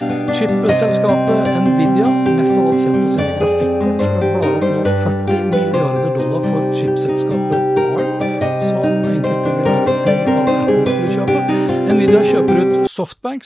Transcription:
nylon-string guitar
Already playing: B2 G3 D4 F5
0.09 B3
0.28 D4
0.48 G3
0.68 C3 D#5
0.87 G3
1.08 C4
1.27 G3
1.45 D5
1.65 C4
1.85 G3
2.05 C4
2.26 G4
2.49 G3
2.72 C4
2.94 G3
3.18 F2 D5
3.40 G#4
3.60 C4
3.80 G#3
3.99 G2 C5
4.21 G4
4.42 D#4 A#4
4.61 G3 C5
4.85 G2 B4
5.05 G3
5.27 F4 G4
5.52 G3 B4
5.74 C3 C5
5.96 G4
6.19 D#4
6.43 G3
6.87 G4
7.08 D#4
7.31 G3
7.52 G4
7.76 G4 A#4
7.98 D#4 C5
8.20 G3 D5
8.41 C3 D#5
8.61 G3
8.83 D#4
9.03 G3
9.24 C4 C5
9.45 D4
9.65 G3 A#4
9.86 C4 C5
10.06 G3 D5
10.26 C4 A#4
10.47 D#4 C5
10.68 G3 G#4
10.86 C3 B4
11.07 G3
11.28 D4 G4
11.48 G3 D#4
11.69 C4 F4
11.89 D4 G4
12.08 G3 G#4
12.28 C4
12.48 G3 G4
12.70 C4

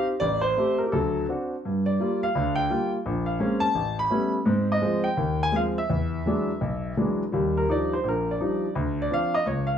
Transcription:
grand piano
Already playing: C4 D#4 G4
0.20 A1 D5
0.41 C5
0.57 A3 C4 G4
0.78 A#4
0.86 G4
0.92 D2 F#3 A4
1.29 C4 D4 F#4
1.65 G2
1.86 D5
2.00 G3 A#3 F4
2.23 F5
2.35 D2 D3
2.56 G5
2.70 G3 A#3 F4
3.06 A#1
3.26 F5
3.40 G#3 A#3 C4 C#4
3.60 A5
3.75 A1
3.99 B5
4.10 G3 A3 B3 C#4
4.46 G#2 C4
4.72 D#5
4.82 F3 G#3 C4
5.04 G5
5.17 D#2
5.43 G#5
5.52 F3 G#3 C4
5.56 F5
5.78 E5
5.90 E2
6.26 E3 F#3 G#3 D4
6.61 B1
6.97 E3 F#3 G#3 D4
7.32 D#2 G3
7.57 A#4
7.68 F3 G3 D4 D#4 D5
7.93 C5
8.04 A#1
8.08 A#4
8.31 D5
8.40 F3 G3 D4 D#4
8.75 D2
9.02 D5
9.11 F3 C4 D4 F5
9.34 D#5
9.46 C#2 C#5
9.67 F5

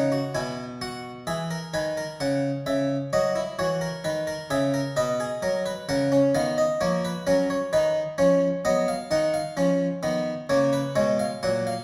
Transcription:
harpsichord
Already playing: C#3 D#4 F#5
0.12 F#4
0.35 B2 E4 G#5
0.81 F#4 F#5
1.27 E3 G#4 E5
1.51 A#4
1.74 D#3 B4 G#5
1.97 A#4
2.20 C#3 F#5
2.66 C#3 E5
3.13 F#3 F#4 D#5
3.36 E4
3.59 E3 F#4 C#5
3.81 A#4
4.04 D#3 B4
4.27 A#4
4.50 C#3 G#4 E5
4.74 A#4
4.96 B2 B4 D#5
5.20 G#4
5.42 F#3 A#4
5.66 B4
5.89 C#3 A#4 F#5
6.12 C#4
6.35 D#3 B3 F5
6.58 D#5
6.81 F3 A#3 C#5
7.05 B4
7.27 F#3 C#4 A#4
7.50 C#5
7.73 D#3 D#4 B4
8.18 F3 C#4 C#5
8.65 F#3 B3 D#5
8.88 F5
9.11 D#3 D#4 F#5
9.34 F5
9.57 F3 C#4
10.03 D#3 B3
10.49 C#3 A#3 C#5
10.73 B4
10.96 B2 G#3 C#5
11.19 F5
11.43 A#2 F#3 F#5
11.67 F5

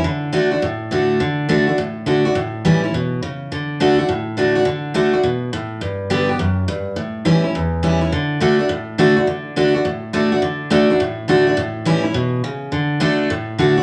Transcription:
steel-string acoustic guitar
0.04 D3
0.33 D3 A3 D4 F#4
0.51 D4 F#4
0.62 A2
0.91 D3 A3 D4 F#4
1.20 D3
1.49 D3 A3 D4 F#4
1.67 D4 F#4
1.78 A2
2.06 D3 A3 D4 F#4
2.25 D4 F#4
2.35 A2
2.65 E3 G3 C#4 E4
2.84 C#4 E4
2.94 B2
3.23 C#3
3.52 D3
3.80 D3 A3 D4 F#4
3.99 D4 F#4
4.08 A2
4.37 D3 A3 D4 F#4
4.55 D4 F#4
4.65 D3
4.94 D3 A3 D4 F#4
5.13 D4 F#4
5.23 B2
5.53 A2
5.81 G2
6.10 D3 G3 B3 G4
6.29 B3 G4
6.39 F#2
6.68 G2
6.96 A2
7.25 E3 G3 C#4 E4
7.44 C#4 E4
7.55 E2
7.83 E3 G3 C#4 E4
8.01 C#4 E4
8.12 D3
8.40 D3 A3 D4 F#4
8.59 D4 F#4
8.69 A2
8.98 D3 A3 D4 F#4
9.16 D4 F#4
9.27 D3
9.56 D3 A3 D4 F#4
9.74 D4 F#4
9.85 A2
10.13 D3 A3 D4 F#4
10.32 D4 F#4
10.42 D3
10.70 D3 A3 D4 F#4
10.90 D4 F#4
11.00 A2
11.28 D3 A3 D4 F#4
11.47 D4 F#4
11.57 A2
11.85 E3 G3 C#4 E4
12.03 C#4 E4
12.14 B2
12.44 C#3
12.72 D3
13.00 D3 A3 D4 F#4
13.30 A2
13.58 D3 A3 D4 F#4
13.77 D4 F#4

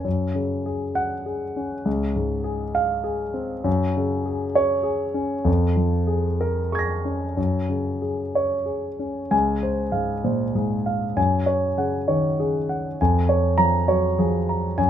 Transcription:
grand piano
0.05 F#2
0.34 C#3
0.66 G#4
0.95 F#5
1.26 G#4
1.56 C#4
1.85 C#2
2.16 G#2
2.44 G#4
2.75 F5
3.04 G#4
3.34 C4
3.64 F#2
3.97 C#3
4.26 G#4
4.55 C#5
4.83 G#4
5.14 C#4
5.45 F2
5.76 F3
6.07 G#4
6.41 A#4
6.72 G#4 C#6 G#6
6.79 A#6
7.05 C#4
7.37 F#2
7.69 C#3
8.02 G#4
8.35 C#5
8.66 G#4
8.99 C#4
9.31 C#2 G#5
9.63 C5
9.92 G#2 F5
10.24 A#2 C5
10.55 G#2 G#4
10.86 F5
11.16 F#2 G#5
11.46 C#5
11.77 C#3 F#5
12.08 D#3 C#5
12.40 C#3 G#4
12.69 F#5
13.01 F2 G#5
13.29 C#5
13.58 F3 A#5
13.88 F#3 C#5
14.18 F3 G#4
14.49 A#5
14.78 F#2 G#5

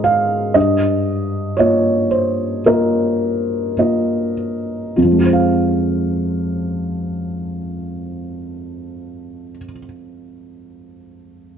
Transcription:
felt piano
Already playing: G#3 G#4 C5 D#5
0.04 F5
0.54 G2 D#5
1.57 A#3 F4 C#5 D#5
2.11 C5
2.66 A#3 F4 A#4 D#5
3.78 A#3 F4 D#5
4.96 F2 F4
5.05 F3
5.12 G#3
5.19 F4
5.25 C5
5.33 F5

